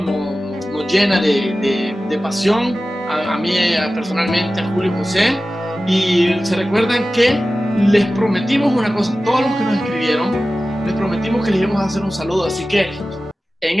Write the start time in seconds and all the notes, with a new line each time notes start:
Already playing: G2
0.05 G3 B3 D4
0.53 C#4
0.59 B3
1.12 A2 G3 A3 B3 D4
1.22 G3
1.28 A3
1.65 A3
1.94 G3
2.02 A3
2.09 G3
2.75 B3
3.24 A3 D4
3.49 A3 B3
3.74 G3 A3
3.79 A3
4.04 F#3
4.27 A2 E3 G3 C#4 E4
4.79 F#3 A3
5.23 F#3
5.29 E3
5.76 F#3
6.27 G3 E4
6.77 A3 B3
7.28 B2 D3 A3 B3 D4
7.78 B3
8.03 G3
8.29 A3
9.24 D4
9.31 C#4
9.81 B3
10.32 D2 F#3 A3 D4 F#4
10.85 A3
12.45 F#4
13.00 A3